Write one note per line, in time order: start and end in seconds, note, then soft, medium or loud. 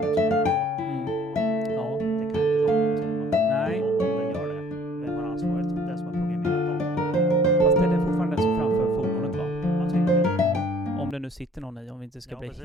0.00 0.45 D3 medium
0.00 0.17 A3 soft
0.00 0.48 A4 soft
0.00 0.17 D5 medium
0.17 0.48 A3 soft
0.17 0.30 E5 medium
0.31 0.45 F5 medium
0.45 2.29 C#3 medium
0.45 1.33 G5 loud
0.78 1.69 E4 soft
1.07 1.68 A4 soft
1.36 1.99 A3 soft
1.36 2.29 E5 medium
1.69 2.33 A4 soft
2.00 2.34 A3 medium
2.34 3.30 D3 medium
2.34 2.67 A4 medium
2.68 3.00 A3 soft
2.68 3.30 F5 medium
3.02 3.30 A3 soft
3.02 3.30 D4 soft
3.32 4.31 A2 medium
3.32 3.64 E5 medium
3.66 4.00 G3 soft
3.66 3.98 A4 medium
4.00 4.32 G3 soft
4.00 4.32 C#4 soft
4.00 4.33 C#5 medium
4.34 6.43 D3 medium
4.34 6.07 D5 medium
4.71 5.76 D4 soft
5.07 5.75 F4 soft
5.42 6.12 F3 soft
5.76 6.43 F4 soft
6.13 6.47 F3 soft
6.45 8.33 D3 medium
6.45 6.77 F4 medium
6.80 7.44 D4 soft
6.80 6.96 D5 medium
6.97 7.12 A#4 medium
7.14 7.75 F3 soft
7.14 7.28 C5 medium
7.30 7.44 A#4 medium
7.44 8.06 D4 soft
7.44 7.60 C5 medium
7.60 7.75 A4 medium
7.76 8.37 F3 soft
7.76 8.35 A#4 medium
8.07 8.38 D4 soft
8.37 9.29 A2 medium
8.37 10.04 A4 medium
8.70 9.02 G3 soft
9.03 9.30 G3 soft
9.03 9.30 C#4 soft
9.33 10.22 D3 medium
9.62 9.92 F3 soft
9.93 10.21 F3 soft
9.93 10.21 D4 soft
10.07 10.23 C5 medium
10.24 11.11 G2 medium
10.24 10.38 A#4 loud
10.39 10.54 E5 medium
10.55 11.11 D4 soft
10.55 11.11 G5 medium
10.86 11.11 A#3 soft